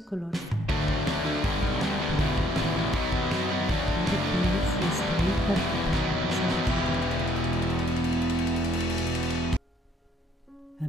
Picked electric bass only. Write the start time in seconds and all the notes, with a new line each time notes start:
0.69 D2
1.08 D2
1.44 G1
1.63 B1
1.83 D2
2.19 E1
2.56 A1
2.93 B1
3.13 D#2
3.31 F#2
3.69 D2
4.08 F#1
4.44 G1
4.63 B1
4.82 D2
5.19 E1
5.55 E1
5.94 B1
6.12 D#2
6.29 F#2
6.68 E1